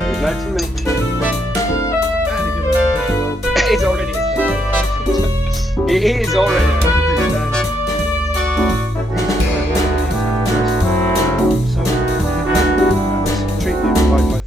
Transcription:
Already playing: upright bass F1, trumpet section A4 C5 D#5 F5, saxophone section C5
0.14 open hi-hat
0.27 upright bass C2, open hi-hat
0.62 cross-stick, closed hi-hat
0.75 snare
0.85 grand piano C4 D4 E4 A4, saxophone section B4, snare, open hi-hat
0.97 upright bass A#1, saxophone section A4, open hi-hat
1.20 trumpet section A4 C5 D5 E5, saxophone section D5, snare
1.32 closed hi-hat
1.55 saxophone section F5, muted upright bass stroke, snare, ride
1.68 upright bass D2, grand piano C4 D4 E4 A4
1.92 saxophone section E5
2.02 cross-stick, closed hi-hat
2.25 saxophone section D5, open hi-hat
2.37 upright bass D2, open hi-hat
2.62 saxophone section C5
2.72 trumpet section A4 C5 D5 F5, closed hi-hat
2.96 saxophone section B4, muted upright bass stroke, open hi-hat
3.07 upright bass G1, grand piano B3 D4 F4 A4, open hi-hat
3.43 saxophone section B4, cross-stick, closed hi-hat
3.66 open hi-hat
3.78 upright bass C2, saxophone section D5, open hi-hat
4.13 saxophone section E5, closed hi-hat
4.35 grand piano B3 D4 E4 G4, trumpet section G4 B4 C5 E5, muted upright bass stroke, open hi-hat
4.48 upright bass G1, saxophone section D5, open hi-hat
4.72 trumpet section G4 B4 C5 E5
4.83 cross-stick, closed hi-hat
5.06 grand piano B3 D4 F#4 G4, saxophone section C#5, open hi-hat
5.18 upright bass E1, open hi-hat
5.53 closed hi-hat
5.77 upright bass E2, grand piano B3 C#4 E4 G4
5.88 upright bass A1, open hi-hat
6.24 cross-stick, closed hi-hat
6.28 saxophone section B4
6.46 trumpet section F#4 A4 C#5 D5, open hi-hat
6.58 upright bass D2, saxophone section D5, open hi-hat
6.81 saxophone section B4, kick, ride
6.94 upright bass D#2
7.16 grand piano A3 C#4 E4 F#4, trumpet section F#4 A4 C#5 D5, saxophone section C#5, open hi-hat
7.28 upright bass A1, open hi-hat
7.33 saxophone section D5
7.51 trumpet section F#4 A4 C#5 D5
7.63 upright bass D#2, cross-stick, closed hi-hat
7.87 snare, open hi-hat
7.99 upright bass D2, open hi-hat
8.34 trumpet section F#4 A4 D5 C#6, closed hi-hat
8.57 grand piano A3 C#4 E4 F#4, open hi-hat
8.69 upright bass A1, open hi-hat
8.95 trombone section F#3 A3 C#4 E4
9.08 trombone section D3 A3 C#4 F#4
9.16 snare
9.28 muted upright bass stroke, snare
9.40 upright bass D2, trombone section F#3 A3 B3 D4, kick, crash
9.65 trombone section D3 A3 B3 F#4
9.75 snare, closed hi-hat
9.98 open hi-hat
10.05 trombone section F#4
10.10 upright bass A2, trombone section D3 A3 B3 G4, open hi-hat
10.45 trombone section D3 A3 B3 F#4, snare, closed hi-hat
10.68 open hi-hat
10.80 upright bass F#2, trombone section F#3 A3 C4 E4, open hi-hat
11.15 snare, closed hi-hat
11.37 grand piano A3 B3 C#4 D#4 F#4, open hi-hat
11.51 upright bass B1, open hi-hat
11.73 trombone section F#3 A3 C#4 E4, kick
11.85 trombone section D#3 A3 B3 F#4, snare, closed hi-hat
12.08 open hi-hat
12.19 upright bass E2, trombone section E3 G3 B3 D4, open hi-hat
12.44 trombone section E3 B3 D4 F#4
12.54 upright bass D2, snare, closed hi-hat
12.77 grand piano G3 B3 D4 E4 F#4, open hi-hat
12.89 upright bass G2, trombone section G3 B3 D4 E4, open hi-hat
13.25 trombone section E3 G3 B3 D4, snare, closed hi-hat
13.48 open hi-hat
13.60 upright bass D2, trombone section D3 A3 C4 F#4, open hi-hat
13.82 grand piano A3 C4 D4 E4 F#4
13.95 upright bass C#2, snare, closed hi-hat
14.18 open hi-hat
14.30 upright bass A1, open hi-hat

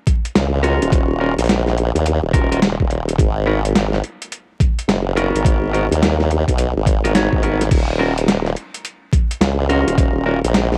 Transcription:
0.07 kick, closed hi-hat
0.25 closed hi-hat
0.35 wobble bass C#2, snare, closed hi-hat
0.63 clean electric guitar C#4 F4 F#4 A#4, closed hi-hat
0.81 wobble bass D#1, closed hi-hat
0.92 kick, closed hi-hat
1.20 clean electric guitar C#4 F4 F#4 A#4
1.38 wobble bass A#1, closed hi-hat
1.40 closed hi-hat
1.44 closed hi-hat
1.46 closed hi-hat
1.47 snare, closed hi-hat
1.49 closed hi-hat
1.67 snare
1.78 closed hi-hat
1.95 wobble bass D#2, closed hi-hat
2.06 closed hi-hat
2.23 wobble bass D#1
2.33 clean electric guitar C#4 F4 F#4 A#4, kick, closed hi-hat
2.51 clean electric guitar C#4 F4 F#4 A#4, closed hi-hat
2.62 snare, closed hi-hat
2.80 wobble bass D#1, kick
2.90 closed hi-hat
3.09 closed hi-hat
3.18 wobble bass G#1, kick, closed hi-hat
3.46 clean electric guitar B3 D#4 F#4 A#4
3.65 closed hi-hat
3.75 wobble bass G#1, snare, closed hi-hat
3.93 snare
4.04 closed hi-hat
4.22 closed hi-hat
4.32 closed hi-hat
4.60 kick, closed hi-hat
4.79 closed hi-hat
4.88 wobble bass F#1, snare, closed hi-hat
5.16 clean electric guitar B3 D#4 F#4 A#4, closed hi-hat
5.35 wobble bass G#1, closed hi-hat
5.45 kick, closed hi-hat
5.73 clean electric guitar B3 D#4 F#4 A#4, closed hi-hat
5.91 wobble bass D#2, closed hi-hat
6.03 snare, closed hi-hat
6.20 snare
6.31 closed hi-hat
6.48 wobble bass B1, kick, closed hi-hat
6.58 closed hi-hat
6.76 wobble bass G#1
6.86 kick, closed hi-hat
7.04 wobble bass G#1, clean electric guitar B3 D#4 F#4 A#4, closed hi-hat
7.14 clean electric guitar B3 D#4 F#4 C#5, snare, closed hi-hat
7.32 wobble bass G#1, kick
7.43 clean electric guitar B3 D#4 F#4 A#4, closed hi-hat
7.61 snare, closed hi-hat
7.71 wobble bass D#1, kick, closed hi-hat, crash
7.99 clean electric guitar C#4 F4 F#4 A#4
8.18 closed hi-hat
8.28 wobble bass D#1, snare, closed hi-hat
8.46 snare
8.56 closed hi-hat
8.74 closed hi-hat
8.85 closed hi-hat
9.13 kick, closed hi-hat
9.31 closed hi-hat
9.41 wobble bass C#2, snare, closed hi-hat
9.69 clean electric guitar C#4 F4 F#4 A#4, closed hi-hat
9.87 wobble bass D#1, closed hi-hat
9.98 kick, closed hi-hat
10.26 clean electric guitar C#4 F4 F#4 A#4
10.44 wobble bass A#1, closed hi-hat
10.54 snare, closed hi-hat
10.73 snare

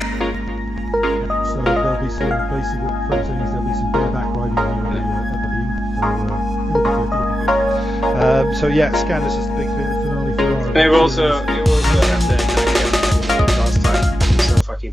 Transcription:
Already playing: ambient pad G#3 A#3 C#4
0.02 ambient pad F4, synth texture G#5
0.21 synth stab G#3 C#4 F4 A#4
0.94 soft synth lead A#4
1.03 synth stab G#3 C#4 F4 A#4
1.30 soft synth lead D#5
1.66 synth stab G#3 C#4 F4 A#4, soft synth lead F5
1.76 soft synth lead D#5
1.85 soft synth lead D#5
2.20 synth stab G#3 C#4 F4 A#4
2.31 soft synth lead F5
2.39 soft synth lead F5
3.12 synth stab G#3 C#4 F4 A#4
3.94 synth stab G#3 C#4 F4 A#4
4.57 synth stab G#3 C#4 F4 A#4
5.84 ambient pad A#4
6.02 synth stab G#3 C#4 F4 A#4
6.75 soft synth lead A#4
6.85 synth stab G#3 C#4 F4 A#4
7.12 soft synth lead D#5
7.48 synth stab G#3 C#4 F4 A#4, soft synth lead C#5
8.02 synth stab G#3 C#4 F4 A#4
8.21 soft synth lead A#4
8.93 synth stab G#3 C#4 F4 A#4
10.38 synth stab G#3 C#4 F4 A#4
10.93 synth stab G#3 C#4 F4 A#4
11.48 synth stab G#3 C#4 F4 A#4
11.66 808-style bass A#1, ambient pad G#3 A#3 C#4 F4, synth texture G#5, kick, closed hi-hat, open hi-hat, crash
11.83 synth stab G#3 C#4 F4 A#4, closed hi-hat, open hi-hat
11.94 kick, closed hi-hat
12.02 snare, closed hi-hat, open hi-hat
12.12 closed hi-hat
12.20 closed hi-hat, open hi-hat
12.30 kick, closed hi-hat
12.39 snare, closed hi-hat, open hi-hat
12.49 snare
12.57 soft synth lead A#4, snare, closed hi-hat, open hi-hat
12.67 synth stab G#3 C#4 F4 A#4, snare
12.75 snare, closed hi-hat, open hi-hat
12.84 snare, closed hi-hat
12.93 soft synth lead D#5, snare, closed hi-hat, open hi-hat
13.03 snare, closed hi-hat, open hi-hat
13.11 kick, closed hi-hat, open hi-hat
13.21 snare
13.29 synth stab G#3 C#4 F4 A#4, soft synth lead F5, closed hi-hat, open hi-hat
13.39 soft synth lead D#5, kick
13.48 808-style bass A#1, soft synth lead D#5, snare, closed hi-hat, open hi-hat
13.58 snare
13.66 closed hi-hat, open hi-hat
13.76 kick
13.84 808-style bass G#1, synth stab G#3 C#4 F4 A#4, closed hi-hat, open hi-hat
13.94 soft synth lead F5, snare
14.02 soft synth lead F5, kick, closed hi-hat, open hi-hat
14.20 kick, snare, closed hi-hat, open hi-hat
14.30 808-style bass A#1, snare
14.39 snare, closed hi-hat, open hi-hat
14.49 kick, open hi-hat
14.57 808-style bass A#1, kick, closed hi-hat, open hi-hat

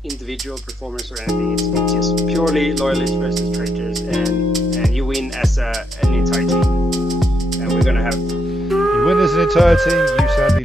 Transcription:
0.10 shaker
0.39 shaker
0.57 shaker
0.69 shaker
0.99 shaker
1.16 shaker
1.27 tine electric piano F3 D#4 G#4, shaker
1.58 shaker
1.73 tine electric piano F3 D#4 G#4, shaker
1.88 shaker
2.18 shaker
2.35 shaker
2.47 shaker
2.77 shaker
2.92 tine electric piano F3 D#4, shaker
2.96 tine electric piano G#4
3.07 shaker
3.37 shaker
3.54 shaker
3.66 shaker
3.96 shaker
4.11 tine electric piano F3 D#4, shaker
4.15 tine electric piano C5
4.26 shaker
4.55 shaker
4.73 shaker
4.84 kick, shaker
5.15 shaker
5.32 shaker
5.44 kick, shaker
5.74 shaker
5.91 shaker
6.02 tine electric piano F3 C4 G#4, kick, shaker
6.33 shaker
6.48 tine electric piano F3 C4, shaker
6.52 tine electric piano G#4
6.62 kick, shaker
6.93 shaker
7.10 shaker
7.22 kick, shaker
7.40 shaker
7.52 shaker
7.67 tine electric piano F3 C4, shaker
7.71 tine electric piano G#4
7.81 kick, shaker
8.12 shaker
8.29 shaker
8.70 ney G4
8.84 ney G#4
9.59 fretless electric bass F1, ney D5, kick, shaker
9.63 ney C5
9.78 shaker
9.90 shaker
10.07 shaker
10.19 ney D5, kick, low woodblock, shaker
10.37 shaker
10.48 fretless electric bass F1, shaker

